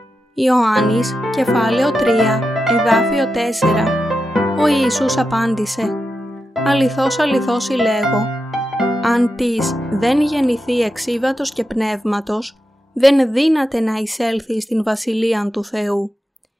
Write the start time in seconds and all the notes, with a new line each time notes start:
0.76 C3 G3 E4 G4 C5
1.23 A4
1.47 B2 G3 F4 G4 B4
1.72 D5
1.84 C5
1.95 D5
2.07 F5
2.19 C3 E5
2.42 D5
2.56 E5
2.67 F5
2.79 D5
2.91 G3 E4 G4 E5
3.62 E2 G3 E4 G4 C5
3.74 E5
3.87 D5
4.10 C5
4.35 G2 G3 F4 G4 B4
4.59 A4
4.71 C5
4.83 B4
4.95 D5
5.08 C3 C5
5.82 G3 E4 G4
6.56 C3 E5
7.06 B4
7.30 G3 C4 G4 C5
7.79 E5
8.03 C3 F5
8.54 G5
8.73 G5
8.80 G3 B3 G4 F5
9.58 C2 G2 E3 G3 C4 E4 C5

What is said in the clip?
Ιωάννης, κεφάλαιο 3, εδάφιο 4. Ο Ιησούς απάντησε «Αληθώς αληθώς συλλέγω, αν της δεν γεννηθεί εξίβατος και πνεύματος, δεν δύναται να εισέλθει στην Βασιλεία του Θεού.